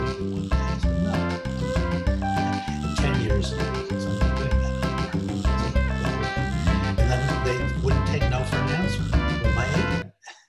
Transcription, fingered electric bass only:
0.21 0.46 G2 medium
0.52 0.77 C2 medium
0.83 1.32 F2 medium
1.45 1.70 C2 medium
1.75 2.00 F2 medium
2.06 2.56 G2 medium
2.68 2.92 D2 medium
2.98 3.23 G2 medium
3.28 3.78 C2 medium
3.90 4.15 G2 medium
4.21 4.46 C2 medium
4.52 5.02 C2 medium
5.14 5.39 G2 medium
5.45 5.69 C2 medium
5.75 6.25 C2 medium
6.37 6.67 C2 loud
6.67 6.92 G2 medium
6.98 7.47 C2 medium
7.60 7.91 C2 loud
7.91 8.16 G2 medium
8.22 8.71 G1 medium
8.82 9.14 G1 medium
9.14 9.39 D2 medium
9.44 9.94 F1 medium

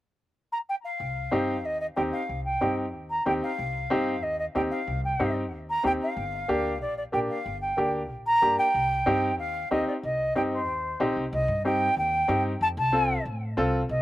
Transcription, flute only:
0.52 0.58 A#5 medium
0.69 0.75 G5 medium
0.84 1.67 F5 medium
1.65 1.80 D#5 medium
1.80 1.86 D#5 medium
1.96 2.02 G5 medium
2.13 2.43 F5 medium
2.45 2.75 G5 medium
3.10 3.25 A#5 medium
3.27 3.33 G5 medium
3.43 4.24 F5 medium
4.23 4.38 D#5 medium
4.39 4.45 D#5 medium
4.55 4.61 G5 medium
4.71 5.01 F5 medium
5.05 5.34 G5 medium
5.70 5.84 A#5 medium
5.86 5.92 G5 medium
6.02 6.78 F5 medium
6.81 6.96 D5 medium
6.97 7.03 D5 medium
7.13 7.19 G5 medium
7.30 7.60 F5 medium
7.61 7.92 G5 medium
8.26 8.56 A#5 loud
8.59 9.35 G5 medium
9.39 9.69 F5 medium
9.71 9.86 D#5 medium
9.88 9.94 D5 medium
10.04 10.34 D#5 medium
10.36 10.42 G5 medium
10.52 11.13 C5 medium
11.33 11.63 D#5 medium
11.65 11.95 G5 medium
11.98 12.42 G5 medium
12.62 12.68 A5 loud
12.78 13.23 A5 loud
13.90 14.01 D#5 medium

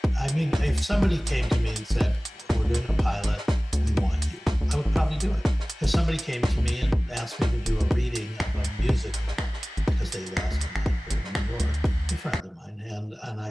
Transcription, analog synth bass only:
0.53 0.63 D2 loud
0.68 0.82 D2 medium
0.92 1.46 A1 medium
1.91 1.97 A1 medium
2.50 2.59 D2 loud
2.64 2.79 D2 medium
2.89 3.18 A1 medium
3.24 3.33 A1 medium
3.73 4.29 D2 medium
4.47 4.56 D2 loud
4.61 4.76 D2 medium
4.86 5.39 A1 loud
5.84 5.91 A1 medium
6.43 6.53 D2 loud
6.58 6.73 D2 medium
6.82 7.12 A1 medium
7.66 7.76 D1 medium
7.81 7.87 D2 medium
8.40 8.49 D2 loud
8.54 8.69 D2 medium
8.79 9.33 A1 medium
9.77 9.84 A1 medium
10.37 10.46 D2 loud
10.51 10.66 D2 medium
10.76 11.05 A1 medium
11.11 11.20 A1 medium
11.60 12.15 D2 loud
12.33 12.40 D2 loud

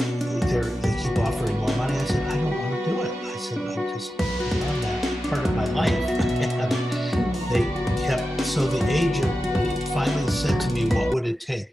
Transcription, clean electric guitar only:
0.00 0.17 F#4 medium
0.21 0.38 D4 medium
0.42 0.59 F#4 medium
0.84 1.01 G4 medium
1.05 1.85 F#4 medium
1.89 2.06 D4 medium
2.09 2.49 F#4 medium
2.51 2.69 G4 medium
2.73 3.52 F#4 medium
3.56 3.74 D4 medium
3.77 3.95 F#4 medium
4.19 4.36 B4 loud
4.40 5.20 F#4 medium
5.24 5.41 D4 medium
5.45 5.85 F#4 medium
5.87 6.04 B4 medium
6.08 6.88 F#4 medium
6.92 7.09 D4 medium
7.13 7.30 F#4 medium
7.55 7.72 G4 loud
7.76 8.56 F#4 medium
8.60 8.77 D4 medium
8.81 9.20 F#4 medium
9.23 9.40 G4 medium
9.44 10.24 F#4 medium
10.28 10.45 D4 medium
10.49 10.66 F#4 medium
10.91 11.08 B4 loud

